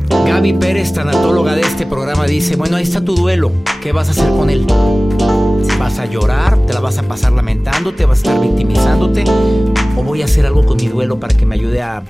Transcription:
0.00 0.11 D2 medium
0.10 1.55 F2 medium
0.10 1.06 G3 medium
0.10 1.06 C4 medium
0.10 1.07 E4 medium
0.10 1.07 F4 medium
0.10 1.08 A4 loud
0.10 closed hi-hat medium
0.62 closed hi-hat medium
1.12 3.03 G3 medium
1.12 3.03 C4 medium
1.12 3.04 E4 medium
1.12 3.04 F4 medium
1.12 3.04 A4 loud
1.12 closed hi-hat medium
1.63 clap loud
1.63 closed hi-hat medium
2.14 2.35 F2 medium
2.14 closed hi-hat medium
2.28 closed hi-hat soft
2.39 2.60 F3 medium
2.39 closed hi-hat soft
2.53 closed hi-hat soft
2.65 3.07 F3 loud
2.65 closed hi-hat medium
3.16 3.57 F2 medium
3.16 closed hi-hat medium
3.67 clap loud
3.67 closed hi-hat medium
3.92 4.13 F2 medium
4.17 4.38 F1 medium
4.17 4.65 G3 medium
4.17 4.65 C4 medium
4.17 4.66 E4 medium
4.17 4.66 F4 medium
4.17 4.67 G4 medium
4.17 closed hi-hat medium
4.43 4.64 F#1 medium
4.68 5.92 G1 loud
4.68 5.16 G3 medium
4.68 5.16 A#3 medium
4.68 5.17 D4 medium
4.68 5.17 F4 medium
4.68 5.18 A4 medium
4.68 kick loud
4.68 closed hi-hat medium
5.19 7.10 G3 medium
5.19 7.10 A#3 medium
5.19 7.11 D4 medium
5.19 7.11 F4 medium
5.19 5.27 G4 medium
5.19 closed hi-hat medium
5.28 7.15 A4 loud
5.70 clap loud
5.70 closed hi-hat medium
6.21 6.47 A1 medium
6.21 kick medium
6.21 closed hi-hat medium
6.47 7.09 G2 medium
6.47 kick medium
6.72 closed hi-hat medium
7.23 muted fingered electric bass stroke soft
7.23 kick medium
7.23 closed hi-hat medium
7.48 7.69 G1 medium
7.73 clap loud
7.73 closed hi-hat medium
7.99 8.20 G1 medium
7.99 kick medium
8.24 8.72 G3 medium
8.24 8.72 A#3 medium
8.24 8.73 D4 medium
8.24 8.73 F4 medium
8.24 8.74 A4 medium
8.24 closed hi-hat medium
8.50 8.71 G#1 medium
8.75 9.99 A1 medium
8.75 9.23 G3 medium
8.75 9.23 A3 medium
8.75 9.23 C4 medium
8.75 9.24 E4 medium
8.75 9.24 A4 loud
8.75 kick loud
8.75 closed hi-hat medium
9.25 11.16 G3 medium
9.25 11.17 A3 medium
9.25 11.17 C4 medium
9.25 11.17 E4 medium
9.25 11.18 A4 medium
9.25 closed hi-hat medium
9.77 clap loud
9.77 closed hi-hat medium
10.28 10.55 C2 medium
10.28 kick medium
10.28 closed hi-hat medium
10.54 11.16 A2 loud
10.54 kick medium
10.79 closed hi-hat medium
11.30 muted fingered electric bass stroke soft
11.30 kick medium
11.30 closed hi-hat medium
11.55 11.76 A1 medium

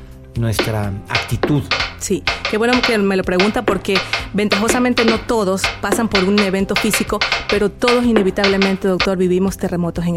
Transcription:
0.59 kick loud
0.59 closed hi-hat medium
1.15 closed hi-hat medium
1.43 kick medium
1.71 closed hi-hat medium
1.80 closed hi-hat soft
2.27 closed hi-hat medium
2.45 closed hi-hat soft
2.73 closed hi-hat soft
2.83 closed hi-hat medium
3.40 closed hi-hat medium
3.68 kick loud
3.95 closed hi-hat medium
4.13 closed hi-hat medium
4.52 closed hi-hat medium
4.69 kick loud
4.69 closed hi-hat soft
4.98 closed hi-hat medium
5.08 kick loud
5.08 closed hi-hat medium
5.64 closed hi-hat medium
5.92 kick loud
6.15 closed hi-hat medium
6.38 closed hi-hat soft
6.76 closed hi-hat medium
6.94 closed hi-hat soft
7.21 closed hi-hat soft
7.32 closed hi-hat medium
7.49 closed hi-hat soft
7.88 closed hi-hat medium
8.16 kick loud
8.44 closed hi-hat medium
8.62 closed hi-hat soft
9.00 closed hi-hat medium

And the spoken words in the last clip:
nuestra actitud? Sí, qué bueno que me lo pregunta porque ventajosamente no todos pasan por un evento físico, pero todos inevitablemente, doctor, vivimos terremotos en